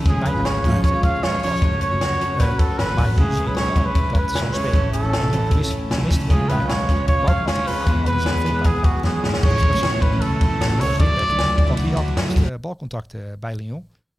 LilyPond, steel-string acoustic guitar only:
\new Staff \with { instrumentName = "Steel-string acoustic guitar" } { \time 4/4 \key a \major \tempo 4 = 154 <cis eis gis cis' eis'>8. <gis cis' eis'>8. <eis gis cis' eis'>8. <gis cis' eis'>8. <eis gis cis' eis'>8 <eis gis cis' eis'>8 | <fis a cis' fis'>8. <a cis' fis'>8. <fis a cis' fis'>8. <a cis' fis'>8. <fis a cis' fis'>8 <fis a cis' fis'>8 | <cis gis cis' e'>8. <gis cis' e'>8. <cis gis cis' e'>8. <gis cis' e'>8. <cis gis cis' e'>8 <cis gis cis' e'>8 | <a, e a cis' e'>8. <a cis' e'>8. <e a cis' e'>8. <a cis' e'>8. <e a cis' e'>8 <e a cis' e'>8 |
<cis gis cis' eis'>8. <gis cis' eis'>8. <cis gis cis' eis'>8. <gis cis' eis'>8. <cis gis cis' eis'>8 <cis gis cis' eis'>8 | <e gis b e'>8. <gis b e'>8. <e gis b e'>8. <gis b e'>8. <e gis b e'>8 <e gis b e'>8 | <e a cis' e'>8. <a, e a cis' e'>4 <a, e a cis' e'>8. <e a cis' e'>8. <a cis' e'>8. | <d fis a e'>8. <d fis a e'>4 <d fis a e'>8. <d fis a e'>8. <fis a e'>8. | }